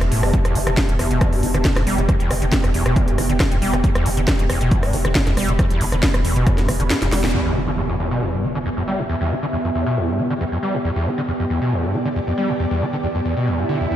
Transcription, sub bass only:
0.01 E1
0.12 E1
0.23 E1
0.45 E1
0.55 E1
0.67 E1
0.89 E1
0.99 E1
1.11 E1
1.33 E1
1.43 E1
1.54 E1
1.76 E1
1.87 E1
1.98 E1
2.20 E1
2.31 E1
2.42 E1
2.64 E1
2.74 E1
2.86 E1
3.08 E1
3.18 E1
3.30 E1
3.52 E1
3.62 E1
3.73 E1
3.95 E1
4.06 E1
4.17 E1
4.39 E1
4.50 E1
4.61 E1
4.83 E1
4.93 E1
5.05 E1
5.27 E1
5.37 E1
5.49 E1
5.70 E1
5.81 E1
5.92 E1
6.14 E1
6.25 E1
6.36 E1
6.58 E1
6.68 E1
6.80 E1
7.02 E1
7.12 E1
7.24 E1

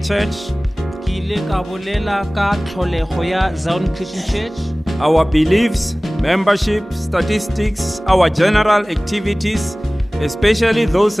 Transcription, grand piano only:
0.18 F#3 A#3 C#4 F4 G#4
0.77 F#3 A#3 C#4 F4 G#4
1.35 F#3 A#3 C#4 F4 A#4
1.93 F#3 A#3 C#4 F4 A#4
2.53 F#3 A#3 C#4 F4 G#4
2.82 G#5
3.10 F#3 A#3 C#4 F4 G#4 F#5
3.41 D#5
3.69 F#3 A#3 C#4 F4 A#4 C#5
4.28 F#3 A#3 C#4 F4 G#4
4.86 F#3 A#3 C#4 F4 G#4
5.45 F#3 A#3 C#4 F4 A#4
6.03 F#3 A#3 C#4 F4 A#4
6.62 F#3 A#3 C#4 F4 A#4
7.19 F#3 A#3 C#4 F4 G#4
7.78 F#3 A#3 C#4 F4 G#4
8.37 F#3 A#3 C#4 F4 G#4
8.95 F#3 A#3 C#4 F4 A#4
9.53 F#3 A#3 C#4 F4 G#4
10.12 F#3 A#3 C#4 F4 A#4
10.71 F#3 A#3 C#4 F4 A#4

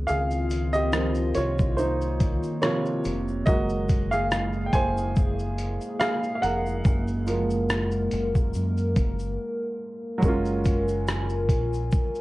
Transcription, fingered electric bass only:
0.10 C#2
1.37 C2
3.06 F1
3.48 F#1
4.74 F#1
6.44 F1
6.86 F#1
8.13 F#1
8.55 F#2
8.97 F#1
10.23 F#1
11.50 A#1

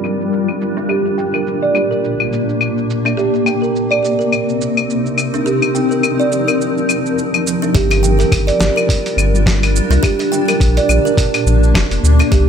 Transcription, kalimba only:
0.77 D4
0.89 G4
1.06 G4
1.18 G5
1.34 A#4
1.62 D5
1.75 G4
1.91 A#4
3.05 D4
3.17 G4
3.34 G4
3.46 G5
3.62 A#4
3.91 D5
4.03 G4
4.19 A#4
5.34 D4
5.46 G4
5.63 G4
5.75 G5
5.91 A#4
6.20 D5
6.32 G4
6.48 A#4
7.62 D4
7.75 G4
7.91 G4
8.03 G5
8.19 A#4
8.47 D5
8.60 G4
8.76 A#4
9.91 D4
10.03 G4
10.19 G4
10.32 G5
10.48 A#4
10.77 D5
10.89 G4
11.05 A#4
12.19 D4
12.32 G4

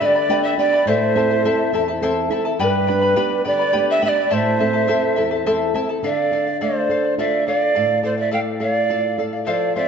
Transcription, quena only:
0.02 D5 E5
0.44 E5
0.58 D5
0.88 C5
2.61 B4
3.47 D5
3.91 E5
4.05 D5 E5
4.33 C5
6.05 D5
6.62 C5
7.19 D5
7.48 D5
8.05 C5
8.19 D5
8.33 F5
8.63 D5
9.47 D5 E5
9.77 D5

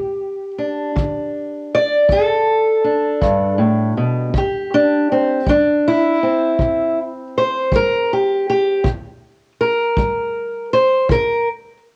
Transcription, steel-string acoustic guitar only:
Already playing: G2 G4
0.58 D4
0.96 D3
1.75 D5
2.09 G2 A4
2.84 D4
3.21 G2
3.58 A2
3.62 G4
3.97 B2
4.34 C3 G4
4.74 D4
5.12 C4
5.47 G3 D4
5.88 E4
6.23 C4
6.59 C3
7.38 C5
7.72 G3 A#4
8.13 G4
8.50 G4
8.84 C3
9.61 A#4
9.98 G3
10.73 C5
11.09 C3 A#4

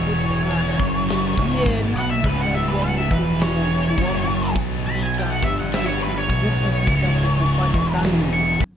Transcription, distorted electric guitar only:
Already playing: E2
0.79 F#2
1.38 C#2
1.66 G#2
1.95 B2
2.23 C#2
3.10 E2
3.98 F#2
4.56 B2
5.42 G2
6.29 B2
6.87 C#2
7.74 E2
8.60 F#2

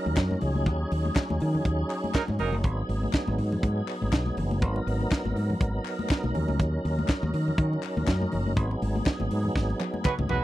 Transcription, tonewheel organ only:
Already playing: F#3 C#4 D#4 A#4
0.41 G#4
2.64 B3 G#4
4.62 A#4
6.34 C#4
8.57 B3 G#4

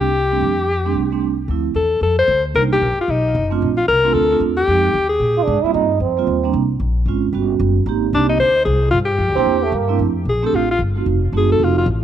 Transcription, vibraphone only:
0.30 G3 A3 C4 D4
0.84 G3 A3 C4 D4
1.11 G3 A3 C4 D4
1.49 F3 A3 C4 E4
2.55 G3 A#3 D4 D#4
3.50 A3 C4 D4 F4
4.04 A3 C4 D4 F4
4.31 A3 C4 D4 F4
4.68 G#3 C4 D#4 G4
5.64 G3 A#3 C4 F4
6.17 G3 A#3 C4 F4
6.43 G3 A#3 C4 D4
7.08 G#3 C4 C#4 F4
7.33 G3 B3 C#4 F#4
7.87 A#3 C4 D#4 G4
8.14 A#3 C4 D#4 G4
9.36 A#3 D4 E4 G4
9.88 A3 C4 D4 E4
10.43 A3 C4 D4 G4
10.95 A3 C4 D#4 F#4
11.33 A3 C4 D#4 F#4

